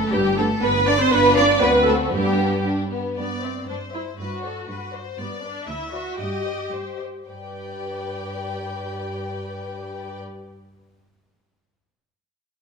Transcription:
Already playing: cello section A3, violin section A4, viola section A4
0.12 double bass section G1, cello section G3, violin section B3 D4 G4, viola section G4
0.37 cello section A3, violin section B3 D4 A4, viola section A4
0.62 double bass section G1, violin section B3 D4 B4, cello section B3, viola section B4
0.86 violin section B3 D4 D5, cello section D4, viola section D5
0.99 cello section C4, viola section C5, violin section C5
1.11 double bass section G1, cello section B3, violin section D4 F4 B4, viola section B4
1.36 cello section D4, viola section D5, violin section D5
1.61 double bass section D2, cello section B3, violin section C4 F#4 B4, viola section B4
1.88 cello section A3, violin section A4, viola section A4
2.13 double bass section G2, cello section G3, violin section B3 D4 G4, viola section G4
2.66 violin section D4
2.91 violin section B3
3.17 cello section G2, viola section B3, violin section D5
3.43 viola section C4, violin section C5 E5
3.69 cello section G2, viola section D4, violin section C5
3.93 viola section E4, violin section C5 E5
4.19 cello section G2, viola section F#4, violin section B4
4.43 violin section A4 C5 D5
4.69 cello section G2, violin section B4
4.93 violin section C5 D5
5.18 cello section G2, viola section B3, violin section D5
5.43 viola section D4, violin section B4 D5
5.67 cello section D2, viola section E4, violin section E5
5.92 viola section F#4, violin section B4 D5
6.18 cello section G2, viola section G4, violin section D#5
6.46 violin section C5 D#5
6.72 cello section G2, violin section C5
7.00 violin section C5 D#5
7.27 cello section G2, viola section G4, violin section B4 D5 G5

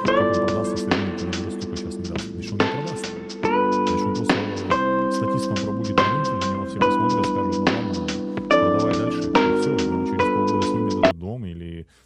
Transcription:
0.04 sub bass G1, tine electric piano G3 B3 E4 F4, kick, shaker
0.08 tine electric piano A4, hollow-body jazz guitar D5
0.34 shaker
0.48 sub bass F1, kick, closed hi-hat, shaker
0.77 shaker
0.90 sub bass G1, snare, shaker
1.18 shaker
1.33 closed hi-hat, shaker
1.61 shaker
1.67 hollow-body jazz guitar C5
1.76 shaker
2.04 shaker
2.16 sub bass A1, kick, closed hi-hat, shaker
2.47 shaker
2.60 hollow-body jazz guitar A4, snare, shaker
2.87 shaker
3.02 sub bass F1, closed hi-hat, shaker
3.29 shaker
3.43 sub bass G1, tine electric piano G3 A#3 D4 F4 A4, hollow-body jazz guitar B4, kick, shaker
3.50 tine electric piano B3
3.72 shaker
3.87 closed hi-hat, shaker
4.15 shaker
4.29 hollow-body jazz guitar A4, snare, shaker
4.57 shaker
4.68 sub bass C2, tine electric piano G3 C4 E4, hollow-body jazz guitar C5, kick, closed hi-hat, shaker
4.74 tine electric piano C5
5.14 shaker
5.41 sub bass A1, shaker
5.55 sub bass A1, closed hi-hat, shaker
5.84 shaker
5.97 sub bass B1, hollow-body jazz guitar C5, snare, shaker
6.24 shaker
6.39 sub bass F1, closed hi-hat, shaker
6.79 sub bass E1, tine electric piano G3 B3 D4 E4, hollow-body jazz guitar B4, kick, shaker
6.84 tine electric piano B4
7.09 shaker
7.24 sub bass D1, kick, closed hi-hat, shaker
7.52 shaker
7.66 sub bass E1, snare, shaker
7.94 shaker
8.08 closed hi-hat, shaker
8.37 kick
8.50 sub bass D1, tine electric piano E3 C4 D4 E4 A4, hollow-body jazz guitar D5, shaker
8.57 tine electric piano F3
8.79 shaker
8.91 sub bass A1, kick, closed hi-hat, shaker
9.21 shaker
9.34 sub bass G#1, tine electric piano G#3 C4 D#4 F#4 A#4, hollow-body jazz guitar A#4, snare, shaker
9.62 shaker
9.78 sub bass F#1, closed hi-hat, shaker
10.19 sub bass G1, tine electric piano G3 B3 D4 F4 A4, hollow-body jazz guitar B4, kick, shaker
10.48 shaker
10.62 closed hi-hat, shaker
10.90 shaker
11.03 hollow-body jazz guitar E5, snare, shaker

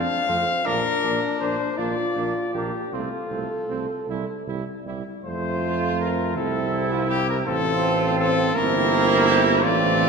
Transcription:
Already playing: french horn D4, trumpet F5
0.27 tuba F2, trombone A3, french horn C4, trumpet C4
0.65 tuba A#1, trombone A#3, trumpet D4 A#4, french horn D4
1.02 tuba A#1, trombone A#3, trumpet D4
1.40 tuba A#1, trombone A#3, trumpet D4 C5
1.77 tuba A#1, trombone A#3, trumpet D4 D5, french horn F4
2.16 tuba A#1, trombone A#3, trumpet D4
2.54 tuba A#1, trombone A#3, trumpet D4 G4
2.92 tuba C2, trombone A3, trumpet C4 F4, french horn A4
3.31 tuba C2, trombone A3, trumpet C4
3.70 tuba C2, trombone A3, trumpet C4
4.08 tuba C2, trombone G3, trumpet E4
4.47 tuba C2, trombone G3, trumpet E4
4.86 tuba C2, trombone G3, trumpet E4
5.25 tuba F2, french horn A3, trumpet F4 C5
6.00 trumpet A#4
6.36 tuba C2, french horn C4, trombone E4, trumpet E4 A4
6.92 trumpet F4
7.09 trumpet G4
7.29 trumpet A#4
7.46 tuba A1, french horn C4, trombone C4, trumpet F4 A4
8.19 trumpet A4
8.55 tuba G1, trombone A#3, french horn C4, trumpet E4 A#4
9.28 trumpet G4
9.46 trumpet A#4
9.63 tuba A1, trombone A3, french horn C4, trumpet F4 D5

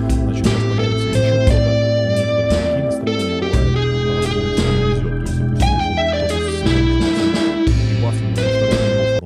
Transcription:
Already playing: upright bass A1, tonewheel organ A3 C4 E4 G4
0.09 kick, closed hi-hat
0.44 upright bass A1, lead electric guitar G4, snare, closed hi-hat
0.79 lead electric guitar A4
1.12 upright bass A1, lead electric guitar C5, closed hi-hat
1.47 upright bass A2, lead electric guitar D5, kick, closed hi-hat
2.16 closed hi-hat
2.50 upright bass E2, snare, closed hi-hat
3.07 lead electric guitar A4
3.19 closed hi-hat
3.42 lead electric guitar G4
3.53 upright bass E1, tonewheel organ G#3 D4 E4 G5, kick, closed hi-hat
3.76 lead electric guitar G#4
4.22 lead electric guitar G#4, closed hi-hat
4.57 upright bass E1, snare, closed hi-hat
5.25 upright bass E1, closed hi-hat
5.60 upright bass E2, lead electric guitar G#5, kick, closed hi-hat
5.80 lead electric guitar G5
5.98 lead electric guitar E5
6.13 lead electric guitar D5
6.29 lead electric guitar G#4, closed hi-hat
6.48 lead electric guitar G4
6.63 upright bass B1, lead electric guitar E4, snare
7.00 snare
7.17 snare
7.34 snare
7.66 upright bass A1, tonewheel organ A3 C4 E4 G4, kick, crash
8.35 lead electric guitar C5, snare, closed hi-hat
8.70 upright bass A1, lead electric guitar C5, snare, closed hi-hat

